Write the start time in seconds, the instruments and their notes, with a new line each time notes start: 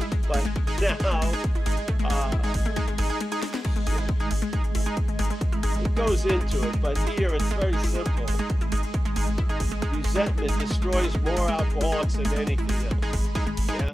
Already playing: ambient pad G#3 G#4 D#5 G#6
0.01 synth arpeggio sound E4, closed hi-hat
0.12 synth arpeggio sound G#3, kick, closed hi-hat, ride
0.23 sub bass G#1, closed hi-hat
0.34 sub bass G#1, analog polysynth G#3 D#4 G#4, synth arpeggio sound A3, open hi-hat, ride
0.45 sub bass G#1, synth arpeggio sound G#3, closed hi-hat
0.56 synth arpeggio sound G#3, kick, ride
0.67 sub bass G#1, analog polysynth G#3 D#4 G#4, closed hi-hat
0.78 sub bass G#1, synth arpeggio sound E4, open hi-hat, ride
0.89 synth arpeggio sound G#3, closed hi-hat
1.00 analog polysynth G#3 D#4 G#4, kick, closed hi-hat, ride
1.11 sub bass G#1, synth arpeggio sound A3, closed hi-hat
1.22 sub bass G#1, synth arpeggio sound G#3, open hi-hat, ride
1.33 synth arpeggio sound G#3, analog polysynth G#3 D#4 G#4, closed hi-hat
1.44 kick, closed hi-hat, ride
1.55 sub bass G#1, synth arpeggio sound E4, closed hi-hat
1.66 sub bass G#1, synth arpeggio sound G#3, analog polysynth G#3 D#4 G#4, open hi-hat, ride
1.72 closed hi-hat
1.77 closed hi-hat
1.88 synth arpeggio sound A3, kick, closed hi-hat, ride
1.99 sub bass G#1, synth arpeggio sound G#3, closed hi-hat
2.10 sub bass G#1, synth arpeggio sound G#3, analog polysynth G#3 D#4 G#4, open hi-hat, ride
2.21 sub bass G#1, closed hi-hat
2.32 synth arpeggio sound E4, kick, closed hi-hat, ride
2.43 sub bass G#1, synth arpeggio sound G#3, analog polysynth G#3 D#4 G#4, closed hi-hat
2.54 sub bass G#1, kick, open hi-hat, ride
2.65 synth arpeggio sound A3, closed hi-hat
2.76 analog polysynth G#3 D#4 G#4, synth arpeggio sound G#3, kick, closed hi-hat, ride
2.87 sub bass G#1, synth arpeggio sound G#3, closed hi-hat
2.98 sub bass G#1, analog polysynth G#3 D#4 G#4, synth arpeggio sound G#4, open hi-hat, ride
3.10 analog polysynth G#3 D#4 G#4, closed hi-hat
3.20 synth arpeggio sound G#3, closed hi-hat, ride
3.32 analog polysynth G#3 D#4 G#4, closed hi-hat
3.43 synth arpeggio sound G#3, snare, open hi-hat, ride
3.48 closed hi-hat
3.54 synth arpeggio sound B3, snare, closed hi-hat
3.65 synth arpeggio sound G#3, kick, closed hi-hat, crash, ride
3.76 sub bass G#1, synth arpeggio sound G#3, closed hi-hat
3.87 sub bass G#1, analog polysynth G#3 D#4 G#4, open hi-hat, ride
3.98 sub bass G#1, synth arpeggio sound E4, closed hi-hat
4.09 synth arpeggio sound G#3, kick, ride
4.20 sub bass G#1, analog polysynth G#3 D#4 G#4, closed hi-hat
4.31 sub bass G#1, synth arpeggio sound G#3, open hi-hat, ride
4.42 synth arpeggio sound G#3, closed hi-hat
4.53 synth arpeggio sound G#3, analog polysynth G#3 D#4 G#4, kick, closed hi-hat, ride
4.64 sub bass G#1, closed hi-hat
4.73 sub bass G#1, synth arpeggio sound E4, ambient pad D#6, open hi-hat, ride
4.86 analog polysynth G#3 D#4 G#4, synth arpeggio sound G#3, closed hi-hat
4.97 kick, closed hi-hat, ride
5.08 sub bass G#1, synth arpeggio sound G#3, closed hi-hat
5.19 sub bass G#1, analog polysynth G#3 D#4 G#4, synth arpeggio sound G#3, open hi-hat, ride
5.25 closed hi-hat
5.30 synth arpeggio sound G#3, closed hi-hat
5.41 kick, closed hi-hat, ride
5.52 sub bass G#1, synth arpeggio sound E4, closed hi-hat
5.63 sub bass G#1, synth arpeggio sound G#3, analog polysynth G#3 D#4 G#4, open hi-hat, ride
5.74 sub bass G#1, closed hi-hat
5.85 synth arpeggio sound G#3, kick, ride
5.96 sub bass G#1, synth arpeggio sound G#3, analog polysynth G#3 D#4 G#4, closed hi-hat
6.07 sub bass G#1, synth arpeggio sound G#3, kick, open hi-hat, ride
6.19 closed hi-hat
6.29 analog polysynth G#3 D#4 G#4, synth arpeggio sound E4, kick, closed hi-hat, ride
6.41 sub bass G#1, synth arpeggio sound G#3, closed hi-hat
6.51 sub bass G#1, open hi-hat, ride
6.63 synth arpeggio sound G#3, analog polysynth G#3 D#4 G#4, closed hi-hat
6.73 synth arpeggio sound G#3, kick, closed hi-hat, ride
6.85 sub bass G#1, synth arpeggio sound G#3, closed hi-hat
6.95 sub bass G#1, analog polysynth G#3 D#4 G#4, open hi-hat, ride
7.01 closed hi-hat
7.07 synth arpeggio sound E4, closed hi-hat
7.17 synth arpeggio sound G#3, kick, closed hi-hat, ride
7.29 sub bass G#1, closed hi-hat
7.40 sub bass G#1, analog polysynth G#3 D#4 G#4, synth arpeggio sound G#3, open hi-hat, ride
7.51 sub bass G#1, synth arpeggio sound G#3, closed hi-hat
7.62 synth arpeggio sound G#3, kick, ride
7.73 sub bass G#1, analog polysynth G#3 D#4 G#4, closed hi-hat
7.84 sub bass G#1, synth arpeggio sound E4, open hi-hat, ride
7.95 synth arpeggio sound G#3, closed hi-hat
8.06 analog polysynth G#3 D#4 G#4, kick, closed hi-hat, ride
8.17 sub bass G#1, synth arpeggio sound G#3, closed hi-hat
8.28 sub bass G#1, synth arpeggio sound G#3, open hi-hat, ride
8.39 analog polysynth G#3 D#4 G#4, synth arpeggio sound G#3, closed hi-hat
8.50 kick, closed hi-hat, ride
8.61 sub bass G#1, synth arpeggio sound E4, closed hi-hat
8.72 sub bass G#1, analog polysynth G#3 D#4 G#4, synth arpeggio sound G#3, open hi-hat, ride
8.77 closed hi-hat
8.83 closed hi-hat
8.94 synth arpeggio sound G#3, kick, closed hi-hat, ride
9.05 sub bass G#1, synth arpeggio sound G#3, closed hi-hat
9.16 sub bass G#1, synth arpeggio sound G#3, analog polysynth G#3 D#4 G#4, open hi-hat, ride
9.27 sub bass G#1, closed hi-hat
9.38 synth arpeggio sound E4, kick, ride
9.49 sub bass G#1, analog polysynth G#3 D#4 G#4, synth arpeggio sound G#3, closed hi-hat
9.60 sub bass G#1, kick, open hi-hat, ride
9.71 synth arpeggio sound G#3, closed hi-hat
9.82 synth arpeggio sound G#3, analog polysynth G#3 D#4 G#4, kick, closed hi-hat, ride
9.93 sub bass G#1, synth arpeggio sound G#3, closed hi-hat
10.04 sub bass G#1, synth arpeggio sound G#3, open hi-hat, ride
10.15 synth arpeggio sound F#3, analog polysynth G#3 D#4 G#4, closed hi-hat
10.26 synth arpeggio sound F#3, kick, closed hi-hat, ride
10.38 sub bass G#1, synth arpeggio sound G#4, closed hi-hat
10.48 sub bass G#1, analog polysynth G#3 D#4 G#4, synth arpeggio sound D#4, open hi-hat, ride
10.54 closed hi-hat
10.60 synth arpeggio sound D#4, closed hi-hat
10.71 synth arpeggio sound G#3, kick, closed hi-hat, ride
10.82 sub bass G#1, synth arpeggio sound G#3, closed hi-hat
10.92 sub bass G#1, analog polysynth G#3 D#4 G#4, open hi-hat, ride
11.04 sub bass G#1, synth arpeggio sound E4, closed hi-hat
11.15 synth arpeggio sound G#3, kick, ride
11.26 sub bass G#1, analog polysynth G#3 D#4 G#4, closed hi-hat
11.37 sub bass G#1, synth arpeggio sound G#3, open hi-hat, ride
11.48 synth arpeggio sound G#3, closed hi-hat
11.59 analog polysynth G#3 D#4 G#4, synth arpeggio sound G#3, kick, closed hi-hat, ride
11.70 sub bass G#1, closed hi-hat
11.79 sub bass G#1, synth arpeggio sound E4, ambient pad B5, open hi-hat, ride
11.92 synth arpeggio sound G#3, analog polysynth G#3 D#4 G#4, closed hi-hat
12.03 kick, closed hi-hat, ride
12.14 sub bass G#1, synth arpeggio sound G#3, closed hi-hat
12.25 sub bass G#1, synth arpeggio sound G#3, analog polysynth G#3 D#4 G#4, open hi-hat, ride
12.31 closed hi-hat
12.36 synth arpeggio sound G#3, closed hi-hat
12.47 kick, closed hi-hat, ride
12.58 sub bass G#1, synth arpeggio sound E4, closed hi-hat
12.69 sub bass G#1, synth arpeggio sound G#3, analog polysynth G#3 D#4 G#4, open hi-hat, ride
12.80 sub bass G#1, closed hi-hat
12.91 synth arpeggio sound G#3, kick, ride
13.02 sub bass G#1, synth arpeggio sound G#3, analog polysynth G#3 D#4 G#4, closed hi-hat
13.13 sub bass G#1, synth arpeggio sound G#3, kick, open hi-hat, ride
13.24 closed hi-hat
13.35 analog polysynth G#3 D#4 G#4, synth arpeggio sound E4, kick, closed hi-hat, ride
13.46 sub bass G#1, synth arpeggio sound G#3, closed hi-hat
13.57 sub bass G#1, open hi-hat, ride
13.68 analog polysynth G#3 D#4 G#4, synth arpeggio sound G#3, closed hi-hat
13.79 synth arpeggio sound G#3, kick, closed hi-hat, ride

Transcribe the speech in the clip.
But now, uh, yeah, it goes into it. But here it's very simple. Resentment destroys more alcoholics than anything else. Yeah.